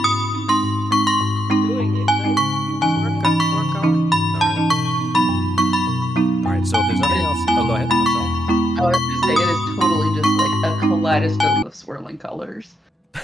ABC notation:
X:1
M:4/4
L:1/16
Q:1/4=103
K:G#phr
V:1 name="Synth bell"
d' z2 ^b z2 c' b z6 g z | c' z2 g z2 b c' z4 b z a z | c' z2 b z2 c' b z6 g z | b z2 g z2 b c' z4 z c' z b |
d' z2 ^b z2 c' b z6 g z |]
V:2 name="Marimba"
z2 [^B,D] [G,B,D] z2 [G,B,D] z3 [G,B,D] z3 [B,D] [G,B,D] | z2 [CD] [E,CD] z2 [E,CD] z3 [E,CD] z3 [CD] [E,CD] | z2 [B,D] [F,B,D] z2 [F,B,D] z3 [F,B,D] z3 [B,D] [F,B,C] | z2 [B,E] [G,B,E] z2 [G,B,E] z3 [G,B,E] z3 [B,C] [G,B,F] |
z2 [^B,D] [G,B,D] z2 [G,B,D] z3 [G,B,D] z3 [B,F] [G,B,D] |]
V:3 name="Marimba" clef=bass
G,,4 G,,4 G,,4 G,,4 | C,4 G,,4 C,4 G,,4 | B,,4 F,,4 B,,4 F,,4 | E,,4 B,,4 E,,4 B,,4 |
G,,4 G,,4 G,,4 G,,4 |]